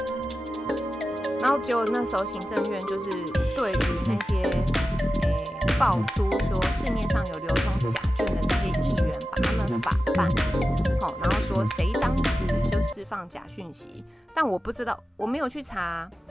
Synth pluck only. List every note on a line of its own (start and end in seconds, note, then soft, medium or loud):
0.00 0.15 C5 medium
0.69 0.86 C#5 medium
1.01 1.17 D#5 medium
1.24 1.40 C#5 medium
1.48 1.67 G#4 loud
1.87 2.03 G#4 medium
2.57 2.73 A#4 medium
2.88 3.04 G4 medium
3.11 3.27 D#4 medium
3.35 3.55 C5 loud
3.73 3.90 C5 loud
4.44 4.61 D5 medium
4.75 4.91 E5 medium
4.99 5.15 D5 medium
5.22 5.42 D5 loud
5.61 5.78 D5 medium
6.32 6.48 E5 medium
6.63 6.79 F5 medium
6.86 7.02 E5 medium
7.10 7.30 C#5 loud
7.49 7.65 C#5 loud
8.19 8.36 D#5 medium
8.51 8.67 F5 medium
8.74 8.90 D#5 medium
8.98 9.17 C5 loud
9.36 9.53 C5 loud
10.07 10.23 C#5 medium
10.38 10.54 D#5 medium
10.62 10.77 F5 medium
10.85 11.05 C5 loud
11.24 11.41 C5 loud
11.94 12.11 D5 medium
12.25 12.41 E5 medium
12.49 12.65 D5 medium
12.72 12.92 D5 loud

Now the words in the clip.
然后就那时候行政院就是对于那些诶、爆出说市面上有流通假券的这些议员，把他们法办，然后说谁当时就释放假讯息，但我不知道，我没有去查，